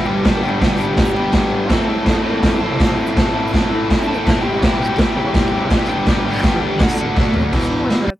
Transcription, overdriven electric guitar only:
0.06 G2 D3 G3 B3 D4 G4
0.24 G2 D3 G3 B3 D4 G4
0.43 G3 B3 D4 G4
0.59 G2 D3 G3 B3 D4 G4
0.77 G3 B3 D4 G4
1.14 G3 B3 D4 G4
1.32 G3 B3 D4 G4
1.68 A2 E3 C4 E4 A4
1.88 C4 E4 A4
2.04 A2 E3 C4 E4 A4
2.23 E4 A4
2.27 C4
2.60 C4 E4 A4
2.77 E3 C4 E4
2.81 A4
3.15 A2 E3 C4 E4 A4
3.34 C4 E4 A4
3.53 A2 E3 C4 E4 A4
3.72 C4 E4 A4
4.08 C4 E4 A4
4.25 E3 C4 E4 A4
4.42 E2 B2 E3 G3 E4 G4
4.61 E2 B2 E3 G3 E4 G4
4.80 E3 G3 E4 G4
4.99 E2 B2 E3 G3 E4 G4
5.16 E3 G3 E4 G4
5.52 E3 G3 E4 G4
5.71 E3 G3 E4 G4
5.88 G2 D3 G3 B3 D4 G4
6.05 G2 D3 G3 B3 D4 G4
6.26 G3 B3 D4 G4
6.43 G2 D3 G3 B3 D4 G4
6.60 G3 B3 D4 G4
6.79 D3 A3 D4 F#4
6.97 A3 D4 F#4
7.15 D3 A3 D4 F#4
7.52 E2 B2 E3
8.07 D3

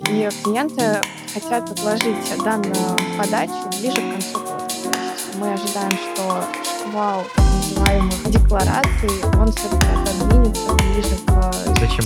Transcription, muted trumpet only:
Already playing: G4
1.42 E4
1.77 F4
2.01 G4
2.40 F4
2.74 A4
3.48 F#4
3.86 F#4
4.45 F#4
4.84 F#4
5.43 F4
5.81 F4
5.92 F4
6.30 F4
6.40 F4
6.65 F4
7.38 G4
7.76 G4
9.23 E4
9.57 F4
9.82 G4
10.20 F4
10.55 A4
11.28 F#4
11.67 F#4

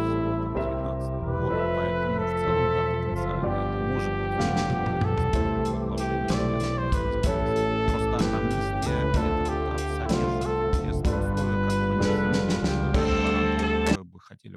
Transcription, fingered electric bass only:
Already playing: A1
0.56 C2
1.20 E1
1.52 F1
2.47 E1
3.12 F#1
3.43 G1
4.39 F1
5.02 B1
5.33 C2
6.29 B1
6.92 G#1
7.24 A1
8.20 G1
8.84 C#2
9.14 D2
10.09 C2
10.73 F#1
11.05 G1
11.99 F1
12.62 C#2
12.95 D2

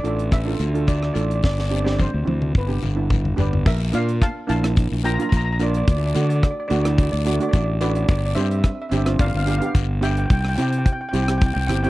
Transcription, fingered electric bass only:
0.04 A1
0.60 D2
1.16 A1
1.44 G1
2.14 D2
2.27 D2
2.55 G1
2.83 G1
3.39 G1
3.66 A#1
3.94 A#2
4.50 A#1
4.92 A#1
5.32 A#1
5.88 D2
6.16 D3
6.71 D2
7.13 D2
7.53 A1
8.09 G1
8.36 G2
8.92 G1
9.20 G1
9.34 G1
9.75 G1
10.30 C2
10.58 C3
11.13 C2
11.56 C2
11.68 G1

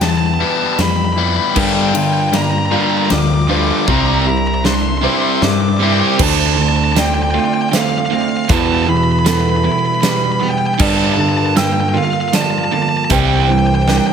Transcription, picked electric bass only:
Already playing: E2
0.78 F2
1.57 G2
3.11 D2
3.88 C2
5.42 G2
6.20 D2
8.50 E2
10.80 G2
13.11 C2

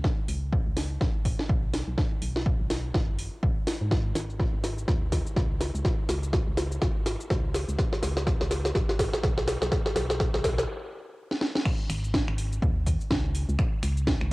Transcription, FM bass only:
0.28 C#2
0.67 C#2
1.01 G#1
1.49 B1
1.88 B1
2.22 B1
2.60 B1
2.94 F#1
3.43 B1
3.81 G#2
4.15 G#1
4.54 G#1
4.88 D#2
5.36 C#2
5.75 C#2
6.09 C#2
6.47 C#2
6.82 G#1
7.30 C#2
7.68 C#2
8.03 C#2
8.41 C#2
8.75 G#1
9.23 B1
9.62 B1
9.96 B1
10.34 B1
11.90 G#1
12.28 G#1
12.62 D#2
13.11 C#2
13.49 C#2
13.83 C#2
14.22 C#2

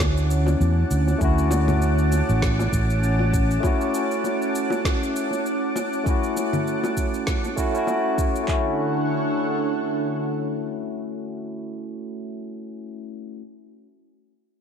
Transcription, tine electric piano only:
Already playing: A3 C#4 E4 F#4
1.18 A3 C#4
1.22 E4 F#4
3.60 A3 C#4
3.65 E4 F#4
6.04 A3 C#4
6.08 E4 F#4
7.56 A3 C#4 E4 F#4
7.72 A3 C#4
7.76 E4 F#4
8.44 A3 C#4
8.50 E4 F#4

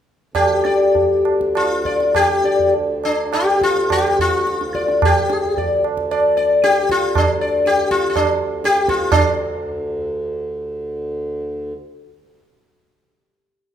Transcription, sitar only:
0.35 G4
0.66 D5
1.57 F4
1.86 D5
2.16 G4
2.45 D5
3.05 D4
3.33 G4
3.63 F4
3.92 G4
4.21 F4
4.75 D5
5.05 G4
5.58 D5
6.11 D5
6.37 D5
6.64 G4
6.91 F4
7.18 D4
7.41 D5
7.67 G4
7.91 F4
8.10 F4
8.16 D4
8.65 G4
8.89 F4
9.12 D4

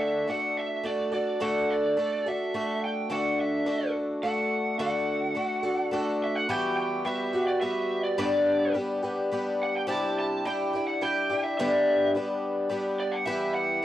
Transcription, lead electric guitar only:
0.00 E5
0.30 F#5
0.57 E5
0.86 D5
1.14 D5
1.42 F#5
1.70 D5
2.28 E5
2.84 G5
3.13 F#5
3.41 E5
4.23 F#5
4.80 F#5
6.24 E5
6.35 F#5
6.51 G5
6.77 G5
7.06 E5
7.47 D5
7.61 E5
8.04 D5
8.20 D5
9.63 F#5
9.77 G5
9.90 A5
10.19 A5
10.47 G5
10.87 F#5
11.03 G5
11.44 E5
11.58 E5
13.00 D5
13.12 F#5
13.26 E5
13.54 F#5

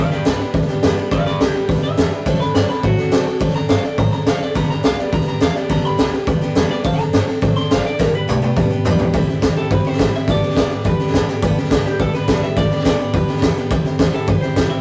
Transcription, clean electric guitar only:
Already playing: D5 F5
0.11 B4 D5
0.27 B4
1.12 D5 F5
1.26 B4 D5
1.41 G4
1.83 E5
2.40 B4
2.55 D5
2.69 B4
2.83 F#4
3.56 A#5
3.70 F5
3.84 D5
3.99 A#5
4.13 A#5
4.28 F5
4.43 D5
4.57 A#5
4.70 A#5
4.85 F5
5.00 D5
5.14 A#5
5.28 A#5
5.42 F5
5.56 D5
5.71 A#5
5.85 B5
6.71 D5
6.85 F5
6.99 A#5
7.57 C6
7.71 F5
7.86 D5
7.99 A#4
8.15 B4
9.57 A4
9.72 B4
9.87 C5
10.16 E5
10.31 D5
10.58 D5
10.87 B4
11.86 G4
12.00 A4
12.15 B4
12.43 E5
12.58 D5
12.86 D5
13.15 B4
14.14 A4
14.28 B4
14.41 C5
14.70 E5

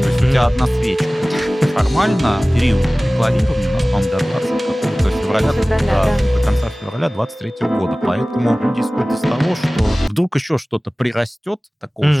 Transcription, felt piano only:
Already playing: G3 B3 D4 E4
1.22 G3 B3 D4 E4
1.62 G3 B3 D4 G4
1.99 B2 G3
2.04 D4 E4
4.42 A3 B3 C4 E4
4.81 A3 B3 C4 E4
5.36 A3
5.41 C4 E4
7.61 A3 B3 C4 E4
8.01 A3 B3 C4 G4
8.41 A3 B3 C4 D4
8.58 A3 B3 C4 D4
8.98 A3 B3 C4 E4
9.21 A3 B3 C4 E4
9.76 G3 B3
9.80 D4 E4

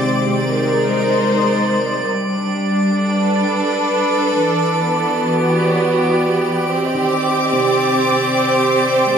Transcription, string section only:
Already playing: G#3 C4 G4 C5 D6
0.34 D#4
0.40 A#4
0.81 C5
2.05 G3
2.25 D4
2.92 A4
3.13 B4
4.41 E3
4.82 B3
5.15 F#4
5.46 G4
6.71 C4
7.04 D6
7.69 C5
9.07 G#3

